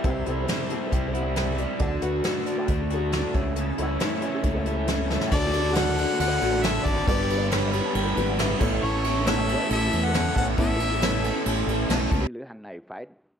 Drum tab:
CC |----------------|----------------|----------------|x---------------|
RD |----------------|----------------|----------------|--x-x-x-x-x-x-x-|
HH |x-x-x-x-x-x-x-x-|x-x-x-x-x-x-x-x-|x-x-x-x-x-x-x---|----------------|
SD |----o-------o---|----o-------o---|----o-------o-oo|----o-------o---|
BD |o-------o-------|o-------o-----o-|--------o-------|o-------------o-|

CC |--------------x-|----------------|----------------|
RD |x-x-x-x-x-x-x---|--x-x-x-x-x-x-x-|x-x-x-x-x-x-x-x-|
HH |----------------|----------------|----------------|
SD |----o-------o---|----o-------o---|----o-------o---|
BD |o-------------o-|--------------o-|o-------------o-|